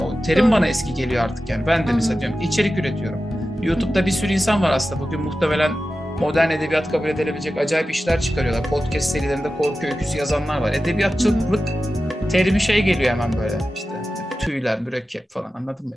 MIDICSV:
0, 0, Header, 1, 8, 480
1, 0, Start_track
1, 0, Tempo, 550459
1, 1300, Time_signature, 4, 2, 24, 8
1, 12614, End_track
2, 0, Start_track
2, 0, Title_t, "Bansuri"
2, 0, Program_c, 0, 73
2, 0, Note_on_c, 0, 76, 78
2, 94, Note_off_c, 0, 76, 0
2, 99, Note_on_c, 0, 78, 85
2, 323, Note_off_c, 0, 78, 0
2, 350, Note_on_c, 0, 80, 82
2, 792, Note_off_c, 0, 80, 0
2, 1299, Note_on_c, 0, 75, 92
2, 1523, Note_off_c, 0, 75, 0
2, 1544, Note_on_c, 0, 78, 85
2, 2012, Note_on_c, 0, 80, 99
2, 2026, Note_off_c, 0, 78, 0
2, 2264, Note_on_c, 0, 76, 86
2, 2277, Note_off_c, 0, 80, 0
2, 2501, Note_off_c, 0, 76, 0
2, 2501, Note_on_c, 0, 76, 72
2, 2543, Note_on_c, 0, 75, 78
2, 2551, Note_off_c, 0, 76, 0
2, 2981, Note_off_c, 0, 75, 0
2, 3237, Note_on_c, 0, 76, 82
2, 3452, Note_off_c, 0, 76, 0
2, 3476, Note_on_c, 0, 78, 83
2, 3957, Note_on_c, 0, 81, 92
2, 3970, Note_off_c, 0, 78, 0
2, 4171, Note_off_c, 0, 81, 0
2, 4177, Note_on_c, 0, 80, 90
2, 4368, Note_on_c, 0, 85, 69
2, 4381, Note_off_c, 0, 80, 0
2, 4417, Note_on_c, 0, 83, 95
2, 4430, Note_off_c, 0, 85, 0
2, 4903, Note_on_c, 0, 85, 103
2, 4916, Note_off_c, 0, 83, 0
2, 5132, Note_off_c, 0, 85, 0
2, 5137, Note_on_c, 0, 76, 103
2, 5377, Note_on_c, 0, 80, 82
2, 5390, Note_off_c, 0, 76, 0
2, 5454, Note_on_c, 0, 78, 73
2, 5467, Note_off_c, 0, 80, 0
2, 5527, Note_on_c, 0, 80, 98
2, 5540, Note_off_c, 0, 78, 0
2, 5861, Note_on_c, 0, 78, 84
2, 5874, Note_off_c, 0, 80, 0
2, 6580, Note_off_c, 0, 78, 0
2, 7048, Note_on_c, 0, 76, 100
2, 7103, Note_off_c, 0, 76, 0
2, 7300, Note_on_c, 0, 78, 111
2, 8017, Note_on_c, 0, 80, 108
2, 8030, Note_off_c, 0, 78, 0
2, 8495, Note_on_c, 0, 78, 108
2, 8508, Note_off_c, 0, 80, 0
2, 8878, Note_off_c, 0, 78, 0
2, 8977, Note_on_c, 0, 78, 108
2, 9220, Note_on_c, 0, 75, 101
2, 9233, Note_off_c, 0, 78, 0
2, 9951, Note_on_c, 0, 73, 91
2, 9964, Note_off_c, 0, 75, 0
2, 10415, Note_off_c, 0, 73, 0
2, 10421, Note_on_c, 0, 75, 89
2, 10775, Note_off_c, 0, 75, 0
2, 10904, Note_on_c, 0, 78, 96
2, 10945, Note_on_c, 0, 76, 105
2, 10954, Note_off_c, 0, 78, 0
2, 11133, Note_on_c, 0, 78, 90
2, 11146, Note_off_c, 0, 76, 0
2, 11622, Note_off_c, 0, 78, 0
2, 11862, Note_on_c, 0, 80, 104
2, 11916, Note_off_c, 0, 80, 0
2, 12105, Note_on_c, 0, 81, 122
2, 12614, Note_off_c, 0, 81, 0
2, 12614, End_track
3, 0, Start_track
3, 0, Title_t, "Steel tongue drum"
3, 0, Program_c, 1, 114
3, 7060, Note_on_c, 1, 66, 80
3, 7187, Note_off_c, 1, 66, 0
3, 7196, Note_on_c, 1, 66, 70
3, 7255, Note_off_c, 1, 66, 0
3, 7296, Note_on_c, 1, 68, 76
3, 7425, Note_off_c, 1, 68, 0
3, 7437, Note_on_c, 1, 71, 75
3, 7495, Note_off_c, 1, 71, 0
3, 7774, Note_on_c, 1, 73, 104
3, 8007, Note_off_c, 1, 73, 0
3, 8013, Note_on_c, 1, 68, 82
3, 8151, Note_off_c, 1, 68, 0
3, 8735, Note_on_c, 1, 73, 103
3, 8871, Note_off_c, 1, 73, 0
3, 9215, Note_on_c, 1, 78, 98
3, 9448, Note_off_c, 1, 78, 0
3, 9458, Note_on_c, 1, 68, 99
3, 9593, Note_off_c, 1, 68, 0
3, 9698, Note_on_c, 1, 66, 77
3, 9833, Note_off_c, 1, 66, 0
3, 9836, Note_on_c, 1, 78, 95
3, 10168, Note_off_c, 1, 78, 0
3, 10178, Note_on_c, 1, 78, 101
3, 10306, Note_off_c, 1, 78, 0
3, 10323, Note_on_c, 1, 66, 77
3, 10648, Note_off_c, 1, 66, 0
3, 10658, Note_on_c, 1, 66, 79
3, 10793, Note_off_c, 1, 66, 0
3, 10901, Note_on_c, 1, 66, 86
3, 11027, Note_off_c, 1, 66, 0
3, 11038, Note_on_c, 1, 66, 77
3, 11096, Note_off_c, 1, 66, 0
3, 11135, Note_on_c, 1, 68, 78
3, 11264, Note_off_c, 1, 68, 0
3, 11278, Note_on_c, 1, 71, 78
3, 11336, Note_off_c, 1, 71, 0
3, 11618, Note_on_c, 1, 73, 105
3, 11849, Note_off_c, 1, 73, 0
3, 11858, Note_on_c, 1, 68, 85
3, 11993, Note_off_c, 1, 68, 0
3, 12574, Note_on_c, 1, 73, 104
3, 12614, Note_off_c, 1, 73, 0
3, 12614, End_track
4, 0, Start_track
4, 0, Title_t, "Analog synth pad"
4, 0, Program_c, 2, 89
4, 0, Note_on_c, 2, 52, 71
4, 0, Note_on_c, 2, 59, 70
4, 0, Note_on_c, 2, 66, 83
4, 1265, Note_off_c, 2, 59, 0
4, 1275, Note_off_c, 2, 52, 0
4, 1276, Note_off_c, 2, 66, 0
4, 1292, Note_on_c, 2, 68, 81
4, 1293, Note_on_c, 2, 56, 77
4, 1295, Note_on_c, 2, 63, 70
4, 3197, Note_off_c, 2, 56, 0
4, 3198, Note_off_c, 2, 63, 0
4, 3215, Note_on_c, 2, 54, 71
4, 3222, Note_on_c, 2, 61, 74
4, 5122, Note_off_c, 2, 61, 0
4, 5143, Note_on_c, 2, 63, 69
4, 7021, Note_off_c, 2, 68, 0
4, 7023, Note_off_c, 2, 54, 0
4, 7042, Note_off_c, 2, 63, 0
4, 7056, Note_on_c, 2, 59, 77
4, 7057, Note_on_c, 2, 66, 94
4, 7058, Note_on_c, 2, 52, 78
4, 8959, Note_off_c, 2, 59, 0
4, 8960, Note_off_c, 2, 52, 0
4, 8960, Note_off_c, 2, 66, 0
4, 8973, Note_on_c, 2, 63, 74
4, 8975, Note_on_c, 2, 56, 78
4, 8979, Note_on_c, 2, 66, 88
4, 10877, Note_off_c, 2, 63, 0
4, 10879, Note_off_c, 2, 56, 0
4, 10894, Note_on_c, 2, 61, 75
4, 10895, Note_on_c, 2, 54, 81
4, 12614, Note_off_c, 2, 54, 0
4, 12614, Note_off_c, 2, 61, 0
4, 12614, Note_off_c, 2, 66, 0
4, 12614, End_track
5, 0, Start_track
5, 0, Title_t, "Tine electric piano"
5, 0, Program_c, 3, 4
5, 90, Note_on_c, 3, 52, 77
5, 95, Note_on_c, 3, 56, 73
5, 103, Note_on_c, 3, 63, 73
5, 110, Note_on_c, 3, 66, 91
5, 202, Note_off_c, 3, 52, 0
5, 205, Note_off_c, 3, 56, 0
5, 209, Note_off_c, 3, 63, 0
5, 212, Note_off_c, 3, 66, 0
5, 228, Note_on_c, 3, 52, 85
5, 238, Note_on_c, 3, 56, 83
5, 242, Note_on_c, 3, 63, 83
5, 248, Note_on_c, 3, 66, 95
5, 319, Note_off_c, 3, 52, 0
5, 324, Note_off_c, 3, 56, 0
5, 326, Note_off_c, 3, 63, 0
5, 329, Note_off_c, 3, 66, 0
5, 2009, Note_on_c, 3, 51, 71
5, 2016, Note_on_c, 3, 56, 67
5, 2022, Note_on_c, 3, 59, 68
5, 2030, Note_on_c, 3, 66, 85
5, 2134, Note_off_c, 3, 51, 0
5, 2138, Note_off_c, 3, 56, 0
5, 2141, Note_off_c, 3, 59, 0
5, 2145, Note_off_c, 3, 66, 0
5, 2145, Note_on_c, 3, 51, 69
5, 2157, Note_on_c, 3, 56, 68
5, 2170, Note_on_c, 3, 59, 64
5, 2179, Note_on_c, 3, 66, 74
5, 3200, Note_off_c, 3, 51, 0
5, 3206, Note_off_c, 3, 56, 0
5, 3212, Note_off_c, 3, 59, 0
5, 3217, Note_off_c, 3, 66, 0
5, 3932, Note_on_c, 3, 52, 89
5, 3938, Note_on_c, 3, 57, 76
5, 3946, Note_on_c, 3, 61, 75
5, 3949, Note_on_c, 3, 66, 93
5, 4043, Note_off_c, 3, 52, 0
5, 4046, Note_off_c, 3, 57, 0
5, 4050, Note_off_c, 3, 61, 0
5, 4052, Note_off_c, 3, 66, 0
5, 4077, Note_on_c, 3, 52, 91
5, 4081, Note_on_c, 3, 57, 89
5, 4087, Note_on_c, 3, 61, 82
5, 4092, Note_on_c, 3, 66, 110
5, 4163, Note_off_c, 3, 52, 0
5, 4165, Note_off_c, 3, 57, 0
5, 4168, Note_off_c, 3, 61, 0
5, 4171, Note_off_c, 3, 66, 0
5, 5982, Note_on_c, 3, 52, 72
5, 5996, Note_on_c, 3, 57, 64
5, 6006, Note_on_c, 3, 61, 62
5, 6019, Note_on_c, 3, 66, 77
5, 6570, Note_off_c, 3, 52, 0
5, 6577, Note_off_c, 3, 57, 0
5, 6582, Note_off_c, 3, 61, 0
5, 6589, Note_off_c, 3, 66, 0
5, 7771, Note_on_c, 3, 52, 92
5, 7776, Note_on_c, 3, 56, 82
5, 7781, Note_on_c, 3, 63, 78
5, 7789, Note_on_c, 3, 66, 98
5, 7883, Note_off_c, 3, 52, 0
5, 7885, Note_off_c, 3, 56, 0
5, 7888, Note_off_c, 3, 63, 0
5, 7892, Note_off_c, 3, 66, 0
5, 7911, Note_on_c, 3, 52, 103
5, 7916, Note_on_c, 3, 56, 91
5, 7923, Note_on_c, 3, 63, 100
5, 7928, Note_on_c, 3, 66, 115
5, 8001, Note_off_c, 3, 52, 0
5, 8003, Note_off_c, 3, 56, 0
5, 8006, Note_off_c, 3, 63, 0
5, 8009, Note_off_c, 3, 66, 0
5, 9692, Note_on_c, 3, 51, 83
5, 9697, Note_on_c, 3, 56, 77
5, 9704, Note_on_c, 3, 59, 80
5, 9708, Note_on_c, 3, 66, 97
5, 9816, Note_off_c, 3, 51, 0
5, 9818, Note_off_c, 3, 56, 0
5, 9822, Note_off_c, 3, 59, 0
5, 9824, Note_off_c, 3, 66, 0
5, 9829, Note_on_c, 3, 51, 82
5, 9834, Note_on_c, 3, 56, 70
5, 9842, Note_on_c, 3, 59, 68
5, 9846, Note_on_c, 3, 66, 89
5, 10287, Note_off_c, 3, 51, 0
5, 10289, Note_off_c, 3, 56, 0
5, 10293, Note_off_c, 3, 59, 0
5, 10295, Note_off_c, 3, 66, 0
5, 10310, Note_on_c, 3, 51, 84
5, 10314, Note_on_c, 3, 56, 84
5, 10321, Note_on_c, 3, 59, 83
5, 10327, Note_on_c, 3, 66, 98
5, 10399, Note_off_c, 3, 51, 0
5, 10402, Note_off_c, 3, 56, 0
5, 10405, Note_off_c, 3, 59, 0
5, 10408, Note_off_c, 3, 66, 0
5, 10638, Note_on_c, 3, 52, 85
5, 10649, Note_on_c, 3, 57, 81
5, 10660, Note_on_c, 3, 61, 80
5, 10671, Note_on_c, 3, 66, 95
5, 11585, Note_off_c, 3, 52, 0
5, 11591, Note_off_c, 3, 57, 0
5, 11596, Note_off_c, 3, 61, 0
5, 11602, Note_off_c, 3, 66, 0
5, 11606, Note_on_c, 3, 52, 96
5, 11611, Note_on_c, 3, 57, 89
5, 11619, Note_on_c, 3, 61, 87
5, 11621, Note_on_c, 3, 66, 109
5, 11720, Note_off_c, 3, 52, 0
5, 11723, Note_off_c, 3, 57, 0
5, 11727, Note_off_c, 3, 61, 0
5, 11728, Note_off_c, 3, 66, 0
5, 11752, Note_on_c, 3, 52, 104
5, 11757, Note_on_c, 3, 57, 100
5, 11765, Note_on_c, 3, 61, 93
5, 11769, Note_on_c, 3, 66, 116
5, 11841, Note_off_c, 3, 52, 0
5, 11843, Note_off_c, 3, 57, 0
5, 11847, Note_off_c, 3, 61, 0
5, 11849, Note_off_c, 3, 66, 0
5, 12614, End_track
6, 0, Start_track
6, 0, Title_t, "Fretless electric bass"
6, 0, Program_c, 4, 35
6, 0, Note_on_c, 4, 28, 72
6, 1281, Note_off_c, 4, 28, 0
6, 1302, Note_on_c, 4, 32, 76
6, 3201, Note_off_c, 4, 32, 0
6, 3223, Note_on_c, 4, 30, 78
6, 6582, Note_off_c, 4, 30, 0
6, 7058, Note_on_c, 4, 28, 93
6, 7986, Note_off_c, 4, 28, 0
6, 8732, Note_on_c, 4, 32, 93
6, 8848, Note_off_c, 4, 32, 0
6, 8976, Note_on_c, 4, 32, 97
6, 9905, Note_off_c, 4, 32, 0
6, 9933, Note_on_c, 4, 32, 96
6, 10416, Note_on_c, 4, 39, 95
6, 10429, Note_off_c, 4, 32, 0
6, 10530, Note_off_c, 4, 39, 0
6, 10656, Note_on_c, 4, 32, 93
6, 10857, Note_off_c, 4, 32, 0
6, 10900, Note_on_c, 4, 30, 92
6, 11827, Note_off_c, 4, 30, 0
6, 12578, Note_on_c, 4, 33, 90
6, 12614, Note_off_c, 4, 33, 0
6, 12614, End_track
7, 0, Start_track
7, 0, Title_t, "Impact"
7, 0, Program_c, 5, 103
7, 7060, Note_on_c, 5, 60, 78
7, 8980, Note_off_c, 5, 60, 0
7, 12614, End_track
8, 0, Start_track
8, 0, Title_t, "Drums"
8, 3, Note_on_c, 9, 60, 59
8, 90, Note_off_c, 9, 60, 0
8, 236, Note_on_c, 9, 60, 52
8, 323, Note_off_c, 9, 60, 0
8, 480, Note_on_c, 9, 63, 58
8, 567, Note_off_c, 9, 63, 0
8, 727, Note_on_c, 9, 63, 57
8, 814, Note_off_c, 9, 63, 0
8, 963, Note_on_c, 9, 64, 94
8, 1050, Note_off_c, 9, 64, 0
8, 1536, Note_on_c, 9, 64, 73
8, 1623, Note_off_c, 9, 64, 0
8, 1684, Note_on_c, 9, 60, 59
8, 1690, Note_on_c, 9, 63, 58
8, 1771, Note_off_c, 9, 60, 0
8, 1777, Note_off_c, 9, 63, 0
8, 1925, Note_on_c, 9, 60, 55
8, 2012, Note_off_c, 9, 60, 0
8, 2164, Note_on_c, 9, 60, 51
8, 2252, Note_off_c, 9, 60, 0
8, 2888, Note_on_c, 9, 63, 65
8, 2975, Note_off_c, 9, 63, 0
8, 2981, Note_on_c, 9, 63, 54
8, 3068, Note_off_c, 9, 63, 0
8, 3120, Note_on_c, 9, 63, 56
8, 3207, Note_off_c, 9, 63, 0
8, 3601, Note_on_c, 9, 60, 67
8, 3601, Note_on_c, 9, 63, 69
8, 3688, Note_off_c, 9, 60, 0
8, 3688, Note_off_c, 9, 63, 0
8, 3850, Note_on_c, 9, 60, 60
8, 3937, Note_off_c, 9, 60, 0
8, 4085, Note_on_c, 9, 60, 57
8, 4172, Note_off_c, 9, 60, 0
8, 4324, Note_on_c, 9, 63, 64
8, 4411, Note_off_c, 9, 63, 0
8, 4567, Note_on_c, 9, 63, 57
8, 4654, Note_off_c, 9, 63, 0
8, 4804, Note_on_c, 9, 64, 83
8, 4891, Note_off_c, 9, 64, 0
8, 5386, Note_on_c, 9, 64, 77
8, 5473, Note_off_c, 9, 64, 0
8, 5527, Note_on_c, 9, 63, 75
8, 5529, Note_on_c, 9, 60, 64
8, 5614, Note_off_c, 9, 63, 0
8, 5616, Note_off_c, 9, 60, 0
8, 5768, Note_on_c, 9, 60, 57
8, 5856, Note_off_c, 9, 60, 0
8, 6013, Note_on_c, 9, 60, 64
8, 6100, Note_off_c, 9, 60, 0
8, 6246, Note_on_c, 9, 64, 74
8, 6333, Note_off_c, 9, 64, 0
8, 7059, Note_on_c, 9, 36, 124
8, 7062, Note_on_c, 9, 82, 55
8, 7146, Note_off_c, 9, 36, 0
8, 7149, Note_off_c, 9, 82, 0
8, 7200, Note_on_c, 9, 75, 82
8, 7204, Note_on_c, 9, 82, 33
8, 7287, Note_off_c, 9, 75, 0
8, 7291, Note_off_c, 9, 82, 0
8, 7439, Note_on_c, 9, 36, 61
8, 7442, Note_on_c, 9, 82, 66
8, 7526, Note_off_c, 9, 36, 0
8, 7529, Note_off_c, 9, 82, 0
8, 7537, Note_on_c, 9, 37, 86
8, 7541, Note_on_c, 9, 82, 57
8, 7624, Note_off_c, 9, 37, 0
8, 7628, Note_off_c, 9, 82, 0
8, 7680, Note_on_c, 9, 82, 31
8, 7767, Note_off_c, 9, 82, 0
8, 7777, Note_on_c, 9, 36, 107
8, 7778, Note_on_c, 9, 75, 79
8, 7864, Note_off_c, 9, 36, 0
8, 7865, Note_off_c, 9, 75, 0
8, 7922, Note_on_c, 9, 82, 65
8, 8009, Note_off_c, 9, 82, 0
8, 8017, Note_on_c, 9, 36, 99
8, 8022, Note_on_c, 9, 82, 56
8, 8104, Note_off_c, 9, 36, 0
8, 8110, Note_off_c, 9, 82, 0
8, 8165, Note_on_c, 9, 82, 35
8, 8253, Note_off_c, 9, 82, 0
8, 8401, Note_on_c, 9, 75, 84
8, 8405, Note_on_c, 9, 82, 69
8, 8488, Note_off_c, 9, 75, 0
8, 8492, Note_off_c, 9, 82, 0
8, 8501, Note_on_c, 9, 82, 55
8, 8588, Note_off_c, 9, 82, 0
8, 8641, Note_on_c, 9, 37, 78
8, 8644, Note_on_c, 9, 82, 34
8, 8728, Note_off_c, 9, 37, 0
8, 8732, Note_off_c, 9, 82, 0
8, 8885, Note_on_c, 9, 82, 66
8, 8972, Note_off_c, 9, 82, 0
8, 8977, Note_on_c, 9, 36, 123
8, 8979, Note_on_c, 9, 75, 79
8, 8982, Note_on_c, 9, 82, 58
8, 9064, Note_off_c, 9, 36, 0
8, 9066, Note_off_c, 9, 75, 0
8, 9070, Note_off_c, 9, 82, 0
8, 9122, Note_on_c, 9, 82, 33
8, 9209, Note_off_c, 9, 82, 0
8, 9363, Note_on_c, 9, 82, 70
8, 9450, Note_off_c, 9, 82, 0
8, 9458, Note_on_c, 9, 37, 82
8, 9462, Note_on_c, 9, 82, 58
8, 9545, Note_off_c, 9, 37, 0
8, 9549, Note_off_c, 9, 82, 0
8, 9601, Note_on_c, 9, 75, 73
8, 9604, Note_on_c, 9, 82, 35
8, 9688, Note_off_c, 9, 75, 0
8, 9691, Note_off_c, 9, 82, 0
8, 9698, Note_on_c, 9, 36, 114
8, 9785, Note_off_c, 9, 36, 0
8, 9838, Note_on_c, 9, 36, 111
8, 9842, Note_on_c, 9, 82, 72
8, 9926, Note_off_c, 9, 36, 0
8, 9929, Note_off_c, 9, 82, 0
8, 9941, Note_on_c, 9, 82, 57
8, 10029, Note_off_c, 9, 82, 0
8, 10081, Note_on_c, 9, 82, 35
8, 10168, Note_off_c, 9, 82, 0
8, 10176, Note_on_c, 9, 75, 82
8, 10263, Note_off_c, 9, 75, 0
8, 10318, Note_on_c, 9, 82, 73
8, 10405, Note_off_c, 9, 82, 0
8, 10418, Note_on_c, 9, 82, 56
8, 10505, Note_off_c, 9, 82, 0
8, 10555, Note_on_c, 9, 37, 82
8, 10558, Note_on_c, 9, 82, 33
8, 10642, Note_off_c, 9, 37, 0
8, 10645, Note_off_c, 9, 82, 0
8, 10799, Note_on_c, 9, 75, 84
8, 10803, Note_on_c, 9, 82, 68
8, 10886, Note_off_c, 9, 75, 0
8, 10890, Note_off_c, 9, 82, 0
8, 10899, Note_on_c, 9, 36, 123
8, 10901, Note_on_c, 9, 82, 57
8, 10986, Note_off_c, 9, 36, 0
8, 10988, Note_off_c, 9, 82, 0
8, 11044, Note_on_c, 9, 82, 33
8, 11131, Note_off_c, 9, 82, 0
8, 11280, Note_on_c, 9, 36, 64
8, 11280, Note_on_c, 9, 82, 72
8, 11367, Note_off_c, 9, 36, 0
8, 11367, Note_off_c, 9, 82, 0
8, 11376, Note_on_c, 9, 37, 82
8, 11376, Note_on_c, 9, 75, 78
8, 11380, Note_on_c, 9, 82, 61
8, 11463, Note_off_c, 9, 37, 0
8, 11463, Note_off_c, 9, 75, 0
8, 11467, Note_off_c, 9, 82, 0
8, 11525, Note_on_c, 9, 82, 35
8, 11612, Note_off_c, 9, 82, 0
8, 11619, Note_on_c, 9, 36, 107
8, 11706, Note_off_c, 9, 36, 0
8, 11764, Note_on_c, 9, 82, 69
8, 11851, Note_off_c, 9, 82, 0
8, 11858, Note_on_c, 9, 36, 100
8, 11864, Note_on_c, 9, 82, 56
8, 11945, Note_off_c, 9, 36, 0
8, 11952, Note_off_c, 9, 82, 0
8, 12000, Note_on_c, 9, 75, 80
8, 12004, Note_on_c, 9, 82, 37
8, 12088, Note_off_c, 9, 75, 0
8, 12091, Note_off_c, 9, 82, 0
8, 12243, Note_on_c, 9, 82, 73
8, 12331, Note_off_c, 9, 82, 0
8, 12344, Note_on_c, 9, 82, 58
8, 12431, Note_off_c, 9, 82, 0
8, 12482, Note_on_c, 9, 37, 78
8, 12485, Note_on_c, 9, 82, 35
8, 12569, Note_off_c, 9, 37, 0
8, 12572, Note_off_c, 9, 82, 0
8, 12581, Note_on_c, 9, 75, 69
8, 12614, Note_off_c, 9, 75, 0
8, 12614, End_track
0, 0, End_of_file